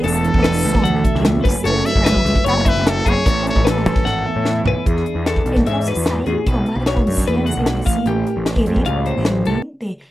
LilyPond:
<<
  \new Staff \with { instrumentName = "Trumpet" } { \time 4/4 \key a \major \tempo 4 = 150 a'2. r4 | cis''8 e''4. cis''8 b'8 a'8 cis''8~ | cis''8 cis''8 a'2~ a'8 r8 | r1 |
r1 | r1 | }
  \new Staff \with { instrumentName = "Clean electric guitar" } { \time 4/4 \key a \major a'4 b'4 fis''8 e''4 b'8 | a'4 b'4 cis''8 e''4 gis'8 | a'4 b'4 fis''8 e''4 b'8 | gis'4 a'4 e''8 b'4 gis'8 |
b'4 cis''4 b'8 fis''4 eis''8 | g'4 r4 eis''8 bis'4 a'8 | }
  \new Staff \with { instrumentName = "Clean electric guitar" } { \time 4/4 \key a \major << { <a d'>4 d'8 a2 cis'8 | a4 cis'8 a4 e'8 cis'8 cis'8 | b16 cis'16 a4 cis'8 a4 e'8 cis'8 | r8 d'8 a'8 d'4 fis'4. |
r8 b16 d'16 fis'8 d'8 a4. r8 | cis'8 bes'8 cis'8 g8 eis'8 cis'8 g4 | } \\ { e,8 e4. b,4 e,8 fis,8~ | fis,8 fis4. cis4. fis,8 | a,4 e4. e,4. | e,2. gis,8 a,8 |
b,2~ b,8 cis8 b,8 a,8~ | a,2.~ a,8 a,8 | } >> }
  \new Staff \with { instrumentName = "Picked electric bass" } { \clef bass \time 4/4 \key a \major e,,8. e,,8. cis,16 r16 d,8 r16 cis,8. fis,,16 r16 | fis,,8 r16 fis,,8 r16 cis,16 r16 fis,,8. fis,,8. fis,,16 r16 | a,,8. a,,8. fis,16 r16 gis,,8 r16 a,8. b,,16 r16 | e,8 r16 e,8. b,,8 gis,8. e,8. e,16 r16 |
b,,8 r16 b,,8. fis,8 e,8. b,,8. a,,16 r16 | a,,8 r16 a,,8. eis,8 cis,8. a,,8. bis,,16 r16 | }
  \new DrumStaff \with { instrumentName = "Drums" } \drummode { \time 4/4 hh8 hh16 bd16 <hh sn>16 sn16 hh16 <bd sn>16 hh8 <hh bd>16 sn16 <hh sn>8 <hh bd>8 | hh8 hh16 bd16 <hh sn>16 bd16 hh16 <bd sn>16 hh8 <hh bd>8 <hh sn>8 <hh bd>8 | <hh bd>8 <hh sn>16 bd16 <hh sn>16 sn16 hh16 <bd sn>16 sn4 sn8 tomfh8 | <hh bd>16 sn16 hh8 <hh sn>16 bd16 hh16 <bd sn>16 hh8 hh8 <hh sn>8 hh8 |
<hh bd>8 hh8 <hh sn>16 bd16 hh16 <bd sn>16 hh8 hh8 <hh sn>8 <hh bd>8 | hh8 hh8 <hh sn>16 bd16 hh16 bd16 hh8 hh8 <hh sn>8 hh8 | }
>>